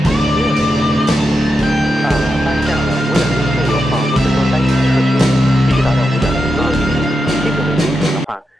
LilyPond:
<<
  \new Staff \with { instrumentName = "Lead electric guitar" } { \time 4/4 \key d \dorian \tempo 4 = 58 d''4 a''8 g''4 f''4 d''8 | e''4. e''8 f''4. r8 | }
  \new Staff \with { instrumentName = "Distorted electric guitar" } { \clef bass \time 4/4 \key d \dorian <d, a, d>1 | <c g c'>2 <d, a, d>2 | }
  \new Staff \with { instrumentName = "Fingered electric bass" } { \clef bass \time 4/4 \key d \dorian d,,8 f,,8 d,,4 d,,4 b,,4 | c,4 c,4 d,,4 g,,4 | }
  \new DrumStaff \with { instrumentName = "Drums" } \drummode { \time 4/4 <cymc bd>8 cymc8 <cymc sn>8 <cymc bd>8 <cymc bd>8 cymc16 sn16 <cymc sn>8 cymc16 sn16 | <cymc bd>8 cymc8 <cymc sn>8 <cymc bd>8 <cymc bd>8 <cymc bd>8 sn8 sn16 sn16 | }
>>